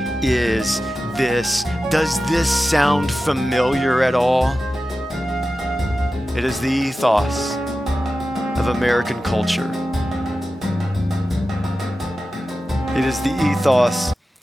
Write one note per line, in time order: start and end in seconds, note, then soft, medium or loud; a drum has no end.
0.00 0.23 G#2 soft
0.00 0.24 G3 medium
0.00 0.24 C4 medium
0.00 0.24 D#4 medium
0.00 0.57 G5 medium
0.05 0.22 C2 medium
0.05 0.41 G#4 soft
0.05 0.41 C5 medium
0.05 0.40 D#5 medium
0.05 pandeiro medium
0.05 maracas medium
0.26 0.56 C2 medium
0.26 0.92 G#2 medium
0.26 pandeiro medium
0.26 maracas medium
0.26 surdo medium
0.44 0.91 G3 soft
0.44 0.91 C4 medium
0.44 0.91 D#4 medium
0.44 0.58 G#4 medium
0.44 0.58 C5 medium
0.44 0.59 D#5 medium
0.44 pandeiro soft
0.44 maracas soft
0.59 0.90 C2 medium
0.59 0.76 F4 soft
0.59 0.74 G#4 soft
0.59 0.74 C5 soft
0.59 1.14 D#5 medium
0.59 0.73 D#5 soft
0.59 pandeiro medium
0.59 maracas medium
0.74 0.93 G#4 medium
0.74 0.92 C5 medium
0.74 0.92 D#5 medium
0.74 pandeiro medium
0.74 maracas medium
0.95 1.55 A#1 medium
0.95 1.61 A#2 medium
0.95 1.25 G#3 medium
0.95 1.25 C#4 medium
0.95 1.25 F4 medium
0.95 1.28 A#4 soft
0.95 1.28 C#5 medium
0.95 1.28 F5 medium
0.95 1.28 G#5 soft
0.95 pandeiro medium
0.95 maracas medium
0.95 surdo medium
1.13 1.31 F5 medium
1.13 pandeiro soft
1.13 maracas soft
1.28 1.62 G#3 medium
1.28 1.62 C#4 medium
1.28 1.62 F4 medium
1.28 1.62 G5 medium
1.28 muted cavaquinho stroke soft
1.28 pandeiro soft
1.28 maracas medium
1.43 1.62 C#5 medium
1.43 1.62 F5 medium
1.43 1.61 G#5 medium
1.43 pandeiro medium
1.43 maracas medium
1.64 2.24 B1 medium
1.64 2.30 F3 soft
1.64 1.80 A#4 medium
1.64 1.80 C#5 soft
1.64 1.83 F5 medium
1.64 1.81 F5 medium
1.64 1.81 G#5 soft
1.64 pandeiro medium
1.64 maracas medium
1.64 surdo medium
1.82 2.12 G#3 medium
1.82 2.12 C#4 medium
1.82 2.12 F4 medium
1.82 1.99 C#5 medium
1.82 1.96 C#5 medium
1.82 1.97 F5 medium
1.82 1.97 G#5 medium
1.82 pandeiro soft
1.82 maracas soft
1.97 2.14 A#4 medium
1.97 3.33 A#4 medium
1.97 2.13 C#5 medium
1.97 2.13 F5 medium
1.97 2.12 G#5 medium
1.97 pandeiro medium
1.97 maracas medium
2.13 2.79 G3 medium
2.13 2.79 A#3 medium
2.13 2.79 F4 medium
2.13 2.31 C#5 medium
2.13 2.31 F5 medium
2.13 2.30 G#5 medium
2.13 pandeiro medium
2.13 maracas medium
2.32 2.78 C2 loud
2.32 3.00 C3 medium
2.32 2.49 F4 soft
2.32 2.49 A#4 soft
2.32 2.49 C5 soft
2.32 2.50 F5 soft
2.32 pandeiro medium
2.32 maracas medium
2.32 surdo medium
2.51 2.66 A#4 soft
2.51 2.66 C5 medium
2.51 2.66 F5 medium
2.51 pandeiro soft
2.51 maracas soft
2.66 muted cavaquinho stroke soft
2.66 pandeiro medium
2.82 2.99 G2 medium
2.82 3.30 G3 medium
2.82 3.31 A#3 medium
2.82 3.31 F4 medium
2.82 3.18 A#4 medium
2.82 3.17 C5 medium
2.82 3.17 F5 medium
2.82 pandeiro medium
2.82 maracas medium
3.03 3.68 G2 medium
3.03 3.33 G2 medium
3.03 pandeiro medium
3.03 maracas medium
3.03 surdo medium
3.21 3.35 A#4 medium
3.21 3.35 C5 medium
3.21 3.36 F5 medium
3.21 pandeiro soft
3.21 maracas soft
3.35 3.66 D#2 medium
3.35 3.59 G3 medium
3.35 3.59 A#3 medium
3.35 3.52 F4 soft
3.35 3.59 F4 medium
3.35 3.52 A#4 soft
3.35 3.51 C5 medium
3.35 3.50 F5 medium
3.35 3.53 G5 medium
3.35 pandeiro medium
3.35 maracas medium
3.51 3.70 A#4 medium
3.51 3.69 C5 soft
3.51 3.69 F5 medium
3.51 4.01 F5 loud
3.51 pandeiro medium
3.51 maracas medium
3.72 4.31 F2 medium
3.72 4.38 F3 medium
3.72 3.92 C4 medium
3.72 3.93 D#4 medium
3.72 4.04 F4 soft
3.72 4.05 G#4 soft
3.72 3.93 G#4 medium
3.72 4.05 C5 soft
3.72 4.05 D#5 soft
3.72 pandeiro medium
3.72 maracas medium
3.72 surdo medium
3.90 pandeiro soft
3.90 maracas soft
4.05 4.38 C4 medium
4.05 4.38 D#4 medium
4.05 4.39 G#4 medium
4.05 4.21 D#5 medium
4.05 muted cavaquinho stroke soft
4.05 pandeiro medium
4.20 4.39 G#4 medium
4.20 4.38 C5 medium
4.20 4.38 D#5 medium
4.20 pandeiro medium
4.20 maracas medium
4.40 5.00 C2 medium
4.40 5.07 C3 soft
4.40 4.57 F4 soft
4.40 4.57 G#4 soft
4.40 4.57 C5 soft
4.40 4.74 C5 medium
4.40 4.57 D#5 soft
4.40 pandeiro medium
4.40 maracas medium
4.40 surdo loud
4.59 4.88 C4 medium
4.59 4.88 D#4 medium
4.59 4.73 G#4 medium
4.59 4.88 G#4 medium
4.59 4.74 C5 medium
4.59 4.74 D#5 medium
4.59 pandeiro soft
4.59 maracas soft
4.73 4.90 F4 medium
4.73 4.90 G#4 medium
4.73 4.89 C5 medium
4.73 4.88 D#5 medium
4.73 5.11 D#5 medium
4.73 pandeiro medium
4.89 5.03 C4 medium
4.89 5.03 D#4 medium
4.89 5.08 G#4 medium
4.89 5.04 G#4 medium
4.89 5.07 C5 medium
4.89 5.07 D#5 medium
4.89 pandeiro medium
4.89 maracas medium
5.10 5.54 C2 medium
5.10 5.76 F3 soft
5.10 5.43 C4 medium
5.10 5.43 D#4 medium
5.10 5.26 F4 soft
5.10 5.26 G#4 soft
5.10 5.43 G#4 medium
5.10 5.26 C5 medium
5.10 5.27 D#5 soft
5.10 6.11 F5 medium
5.10 pandeiro medium
5.10 maracas medium
5.10 surdo medium
5.28 5.42 G#4 soft
5.28 5.43 C5 soft
5.28 5.43 D#5 medium
5.28 pandeiro soft
5.28 maracas soft
5.43 muted cavaquinho stroke soft
5.43 pandeiro medium
5.43 tamborim medium
5.43 maracas medium
5.58 5.75 C2 medium
5.58 6.07 C4 medium
5.58 6.07 D#4 medium
5.58 5.94 G#4 soft
5.58 6.07 G#4 medium
5.58 5.94 C5 medium
5.58 5.93 D#5 medium
5.58 pandeiro medium
5.58 tamborim medium
5.58 maracas medium
5.79 6.09 C2 medium
5.79 6.45 C3 medium
5.79 surdo medium
5.79 pandeiro medium
5.79 maracas medium
5.79 surdo loud
5.97 6.11 G#4 soft
5.97 6.12 C5 medium
5.97 6.12 D#5 medium
5.97 pandeiro soft
5.97 maracas soft
5.97 surdo medium
6.12 6.43 C2 medium
6.12 6.36 C4 medium
6.12 6.36 D#4 medium
6.12 6.29 F4 soft
6.12 6.28 G#4 soft
6.12 6.36 G#4 medium
6.12 6.27 C5 soft
6.12 6.26 D#5 medium
6.12 pandeiro medium
6.12 surdo medium
6.28 6.46 G#4 soft
6.28 6.46 C5 medium
6.28 6.45 D#5 medium
6.28 pandeiro medium
6.28 maracas medium
6.28 surdo medium
6.48 6.78 D#2 medium
6.48 7.14 D#3 medium
6.48 6.95 A#3 medium
6.48 6.95 C#4 medium
6.48 6.64 D#4 medium
6.48 6.64 G#4 medium
6.48 6.95 G#4 medium
6.48 6.65 C#5 medium
6.48 6.65 D#5 medium
6.48 pandeiro medium
6.48 tamborim medium
6.48 maracas medium
6.48 surdo medium
6.67 6.80 G#4 soft
6.67 6.81 C#5 soft
6.67 6.81 D#5 medium
6.67 pandeiro soft
6.67 tamborim medium
6.67 maracas soft
6.81 muted cavaquinho stroke soft
6.81 pandeiro medium
6.81 tamborim medium
6.97 7.28 A#3 medium
6.97 7.28 C#4 medium
6.97 7.28 G#4 medium
6.97 7.15 G#4 soft
6.97 7.15 C#5 soft
6.97 7.15 D#5 medium
6.97 pandeiro medium
6.97 maracas medium
7.17 7.76 C#2 medium
7.17 7.83 A#2 soft
7.17 7.89 C#4 loud
7.17 7.33 D#4 medium
7.17 7.33 G#4 medium
7.17 7.34 C#5 medium
7.17 7.34 D#5 medium
7.17 pandeiro medium
7.17 maracas medium
7.17 surdo medium
7.36 7.64 A#3 medium
7.36 7.65 C#4 medium
7.36 7.65 G#4 medium
7.36 7.49 G#4 soft
7.36 7.50 C#5 soft
7.36 7.50 D#5 soft
7.36 pandeiro soft
7.36 tamborim medium
7.36 maracas soft
7.50 7.84 D#4 medium
7.50 7.84 G#4 medium
7.50 7.85 C#5 soft
7.50 7.85 D#5 medium
7.50 pandeiro medium
7.50 tamborim medium
7.50 maracas medium
7.67 8.31 G#3 medium
7.67 8.32 A#3 medium
7.67 8.32 F4 medium
7.67 pandeiro medium
7.67 maracas medium
7.86 8.56 D2 medium
7.86 8.52 D3 medium
7.86 8.89 C4 loud
7.86 8.02 G#4 medium
7.86 8.02 A#4 medium
7.86 8.03 D5 medium
7.86 8.02 F5 medium
7.86 pandeiro medium
7.86 tamborim medium
7.86 maracas medium
7.86 surdo medium
8.04 8.18 A#4 soft
8.04 8.19 D5 soft
8.04 8.19 F5 soft
8.04 pandeiro soft
8.04 tamborim medium
8.04 maracas soft
8.19 muted cavaquinho stroke soft
8.19 pandeiro medium
8.35 8.66 G#3 medium
8.35 8.66 A#3 medium
8.35 8.66 F4 medium
8.35 8.70 A#4 medium
8.35 8.69 D5 medium
8.35 8.70 F5 medium
8.35 pandeiro medium
8.35 tamborim medium
8.35 maracas medium
8.55 9.14 F2 medium
8.55 9.21 D3 medium
8.55 pandeiro medium
8.55 maracas medium
8.55 surdo loud
8.74 9.19 G#3 medium
8.74 9.20 A#3 medium
8.74 9.20 F4 medium
8.74 8.88 A#4 soft
8.74 8.89 D5 medium
8.74 8.88 F5 soft
8.74 pandeiro soft
8.74 tamborim medium
8.74 maracas soft
8.88 9.27 A#3 medium
8.88 9.05 G#4 medium
8.88 9.04 A#4 medium
8.88 9.03 D5 medium
8.88 9.04 F5 medium
8.88 pandeiro medium
8.88 tamborim medium
9.04 9.22 A#4 soft
9.04 9.21 D5 soft
9.04 9.22 F5 soft
9.04 pandeiro medium
9.04 tamborim medium
9.04 maracas medium
9.24 9.90 F2 medium
9.24 9.54 F2 medium
9.24 9.45 D#3 medium
9.24 9.45 G#3 medium
9.24 9.60 G#3 medium
9.24 9.45 C4 medium
9.24 9.40 F4 medium
9.24 9.40 G#4 medium
9.24 9.40 C5 medium
9.24 9.41 D#5 medium
9.24 pandeiro medium
9.24 tamborim medium
9.24 maracas medium
9.24 surdo medium
9.43 9.56 G#4 soft
9.43 9.57 C5 soft
9.43 9.56 D#5 soft
9.43 pandeiro soft
9.43 tamborim medium
9.43 maracas soft
9.57 10.04 D#3 medium
9.57 10.05 G#3 medium
9.57 10.05 C4 medium
9.57 10.97 C4 medium
9.57 muted cavaquinho stroke soft
9.57 pandeiro medium
9.57 tamborim medium
9.57 maracas medium
9.72 9.91 G#4 soft
9.72 9.91 C5 medium
9.72 9.90 D#5 medium
9.72 pandeiro medium
9.72 maracas medium
9.93 10.52 F2 medium
9.93 10.59 C3 soft
9.93 10.09 F4 medium
9.93 10.09 G#4 medium
9.93 10.10 C5 medium
9.93 10.10 D#5 medium
9.93 pandeiro medium
9.93 maracas medium
9.93 surdo loud
10.11 10.57 D#3 medium
10.11 10.57 G#3 medium
10.11 10.58 C4 medium
10.11 10.25 G#4 soft
10.11 10.26 C5 soft
10.11 10.26 D#5 soft
10.11 pandeiro soft
10.11 tamborim medium
10.11 maracas soft
10.26 10.60 F4 medium
10.26 10.60 G#4 soft
10.26 10.60 C5 medium
10.26 10.61 D#5 medium
10.26 pandeiro medium
10.26 tamborim medium
10.42 pandeiro medium
10.42 maracas medium
10.61 11.28 G2 medium
10.61 11.21 G2 medium
10.61 10.83 F3 medium
10.61 10.83 A#3 soft
10.61 10.83 C4 medium
10.61 10.78 F4 medium
10.61 10.79 A#4 medium
10.61 10.79 C5 medium
10.61 10.79 F5 medium
10.61 pandeiro medium
10.61 tamborim medium
10.61 maracas medium
10.61 surdo medium
10.80 10.94 A#4 soft
10.80 10.94 C5 soft
10.80 10.94 F5 soft
10.80 pandeiro soft
10.80 tamborim medium
10.80 maracas soft
10.94 11.42 F3 medium
10.94 11.42 A#3 medium
10.94 11.42 C4 medium
10.94 muted cavaquinho stroke soft
10.94 pandeiro medium
10.94 surdo medium
11.11 11.46 A#4 soft
11.11 11.46 C5 medium
11.11 11.46 F5 medium
11.11 pandeiro medium
11.11 tamborim medium
11.11 maracas medium
11.31 11.97 G2 medium
11.31 11.90 G2 medium
11.31 pandeiro medium
11.31 maracas medium
11.31 surdo medium
11.49 11.78 F3 medium
11.49 11.79 A#3 medium
11.49 11.79 C4 medium
11.49 11.63 A#4 soft
11.49 11.63 C5 soft
11.49 11.64 F5 soft
11.49 pandeiro soft
11.49 tamborim medium
11.49 maracas soft
11.64 11.81 F4 medium
11.64 11.80 A#4 medium
11.64 11.79 C5 medium
11.64 11.78 F5 medium
11.64 pandeiro medium
11.64 tamborim medium
11.80 12.28 D#3 medium
11.80 12.28 A3 medium
11.80 12.28 C4 medium
11.80 11.98 A#4 soft
11.80 11.97 C5 soft
11.80 11.97 F5 soft
11.80 pandeiro medium
11.80 tamborim medium
11.80 maracas medium
11.99 12.66 F2 medium
11.99 12.30 F2 medium
11.99 12.16 F4 medium
11.99 12.16 A4 medium
11.99 12.16 C5 medium
11.99 12.17 D#5 medium
11.99 pandeiro medium
11.99 tamborim medium
11.99 maracas medium
11.99 surdo medium
12.18 12.32 A4 soft
12.18 12.32 C5 soft
12.18 12.33 D#5 medium
12.18 pandeiro soft
12.18 tamborim medium
12.18 maracas soft
12.33 12.81 D#3 medium
12.33 12.81 A3 medium
12.33 12.81 C4 medium
12.33 muted cavaquinho stroke soft
12.33 pandeiro medium
12.33 tamborim medium
12.48 12.67 A4 soft
12.48 12.66 C5 medium
12.48 12.66 D#5 medium
12.48 pandeiro medium
12.48 maracas medium
12.68 13.28 C2 medium
12.68 13.35 C3 medium
12.68 13.41 C4 loud
12.68 12.85 F4 medium
12.68 12.85 A4 medium
12.68 12.85 C5 medium
12.68 12.85 D#5 medium
12.68 pandeiro medium
12.68 maracas medium
12.68 surdo loud
12.87 13.34 D#3 medium
12.87 13.34 A3 medium
12.87 13.34 C4 medium
12.87 13.01 A4 soft
12.87 13.01 C5 soft
12.87 13.01 D#5 soft
12.87 pandeiro soft
12.87 tamborim medium
12.87 maracas soft
13.01 13.36 F4 medium
13.01 13.36 A4 medium
13.01 13.36 C5 medium
13.01 13.37 D#5 medium
13.01 pandeiro medium
13.01 tamborim medium
13.18 pandeiro medium
13.18 maracas medium
13.38 14.07 G2 medium
13.38 14.04 G2 medium
13.38 13.59 F3 medium
13.38 13.59 B3 medium
13.38 14.14 B3 loud
13.38 13.59 D4 medium
13.38 13.54 F4 medium
13.38 13.54 G4 medium
13.38 13.55 B4 medium
13.38 13.55 D5 medium
13.38 pandeiro medium
13.38 tamborim medium
13.38 maracas medium
13.38 surdo medium
13.57 13.71 G4 soft
13.57 13.71 B4 soft
13.57 13.71 D5 soft
13.57 pandeiro soft
13.57 tamborim medium
13.57 maracas soft
13.71 14.05 F3 medium
13.71 14.05 B3 medium
13.71 14.05 D4 medium
13.71 muted cavaquinho stroke soft
13.71 pandeiro medium
13.71 maracas medium
13.86 14.14 G4 medium
13.86 14.14 B4 medium
13.86 14.14 D5 medium
13.86 pandeiro medium
13.86 tamborim medium
13.86 maracas medium
14.07 14.14 D2 medium
14.07 14.14 D3 medium
14.07 pandeiro medium
14.07 maracas medium
14.07 surdo loud